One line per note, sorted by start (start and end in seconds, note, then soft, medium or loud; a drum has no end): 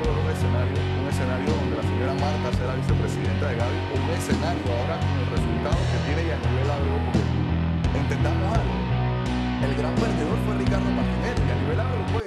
0.04 0.29 F#1 medium
0.04 0.76 F#2 loud
0.04 0.41 C#3 loud
0.04 0.39 F#3 loud
0.04 kick loud
0.04 crash medium
0.40 0.66 F#1 medium
0.40 0.76 C#3 soft
0.40 0.79 F#3 medium
0.40 crash soft
0.75 1.01 F#1 medium
0.75 1.47 F#2 medium
0.75 1.13 C#3 medium
0.75 1.11 F#3 medium
0.75 crash medium
1.11 1.36 F#1 medium
1.11 1.47 C#3 medium
1.11 1.48 F#3 medium
1.11 crash medium
1.47 1.72 E1 medium
1.47 2.17 F#2 loud
1.47 1.85 C#3 loud
1.47 1.82 F#3 loud
1.47 snare loud
1.47 crash medium
1.82 2.08 F#1 medium
1.82 2.19 C#3 medium
1.82 2.20 F#3 medium
1.82 crash soft
2.18 2.43 F#1 medium
2.18 2.88 F#2 medium
2.18 2.55 C#3 medium
2.18 2.53 F#3 medium
2.18 crash medium
2.53 2.78 F#1 medium
2.53 2.90 C#3 medium
2.53 2.91 F#3 medium
2.53 kick medium
2.53 crash medium
2.89 3.14 F#1 medium
2.89 3.59 F#2 medium
2.89 3.26 C#3 loud
2.89 3.24 F#3 loud
2.89 kick loud
2.89 crash medium
3.24 3.50 F#1 medium
3.24 3.60 C#3 medium
3.24 3.62 F#3 medium
3.24 crash medium
3.59 3.84 F#1 medium
3.59 4.29 F#2 medium
3.59 3.97 C#3 medium
3.59 3.94 F#3 medium
3.59 crash medium
3.94 4.20 F#1 medium
3.94 4.31 C#3 medium
3.94 4.32 F#3 medium
3.94 crash medium
4.30 4.55 E1 medium
4.30 5.01 F#2 medium
4.30 4.68 C#3 loud
4.30 4.65 F#3 medium
4.30 snare loud
4.30 crash medium
4.65 4.90 F#1 medium
4.65 5.02 C#3 medium
4.65 5.03 F#3 medium
4.65 crash medium
5.01 5.26 F#1 medium
5.01 5.71 F#2 medium
5.01 5.39 C#3 medium
5.01 5.36 F#3 medium
5.01 crash medium
5.37 5.62 D#2 medium
5.37 5.72 C#3 medium
5.37 5.71 F#3 medium
5.37 kick medium
5.37 crash medium
5.72 6.00 E1 medium
5.72 6.41 E2 loud
5.72 6.10 B2 loud
5.72 6.07 E3 loud
5.72 kick loud
5.72 crash loud
5.72 crash medium
6.09 6.36 E1 medium
6.09 6.43 B2 medium
6.09 6.44 E3 medium
6.43 6.71 E1 loud
6.43 7.12 E2 medium
6.43 6.80 B2 medium
6.43 6.78 E3 medium
6.43 crash medium
6.63 snare soft
6.79 7.07 E1 medium
6.79 7.14 B2 medium
6.79 7.15 E3 medium
7.14 7.42 E1 medium
7.14 7.83 E2 loud
7.14 7.51 B2 loud
7.14 7.48 E3 loud
7.14 snare loud
7.14 crash medium
7.49 7.77 E1 medium
7.49 7.85 B2 medium
7.49 7.86 E3 medium
7.84 8.12 E1 loud
7.84 8.53 E2 medium
7.84 8.21 B2 medium
7.84 8.18 E3 medium
7.84 kick medium
7.84 crash medium
8.20 8.48 E1 medium
8.20 8.53 B2 medium
8.20 8.53 E3 medium
8.55 8.82 B1 medium
8.55 9.24 B2 loud
8.55 8.92 F#3 loud
8.55 8.89 B3 loud
8.55 kick loud
8.55 crash medium
8.90 9.18 B1 medium
8.90 9.27 F#3 medium
8.90 9.27 B3 medium
9.25 9.53 B1 medium
9.25 9.95 B2 medium
9.25 9.64 F#3 medium
9.25 9.60 B3 medium
9.25 crash medium
9.61 9.88 B1 medium
9.61 9.98 F#3 medium
9.61 9.98 B3 medium
9.96 10.24 B1 medium
9.96 10.65 B2 loud
9.96 10.34 F#3 loud
9.96 10.31 B3 loud
9.96 snare loud
9.96 crash medium
10.31 10.59 B1 medium
10.31 10.67 F#3 medium
10.31 10.68 B3 medium
10.66 10.94 B1 loud
10.66 11.35 B2 medium
10.66 11.04 F#3 medium
10.66 11.01 B3 medium
10.66 kick loud
10.66 crash medium
11.02 11.29 B1 loud
11.02 11.39 F#3 medium
11.02 11.36 B3 medium
11.37 11.65 F#1 medium
11.37 12.07 F#2 loud
11.37 11.74 C#3 loud
11.37 11.72 F#3 loud
11.37 kick loud
11.37 crash medium
11.72 12.00 F#1 medium
11.72 12.08 C#3 medium
11.72 12.10 F#3 medium
12.08 12.20 F#1 medium
12.08 12.20 F#2 medium
12.08 12.20 C#3 medium
12.08 12.20 F#3 medium
12.08 crash medium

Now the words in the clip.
veo dos escenarios. Un escenario donde la señora Marta sea la vicepresidenta de Gaby, o un escenario ahora con el resultado que tiene Yanivel Ábrego, porque entendamos algo. El gran perdedor fue Ricardo Martinelli. Yanivel Ábrego puede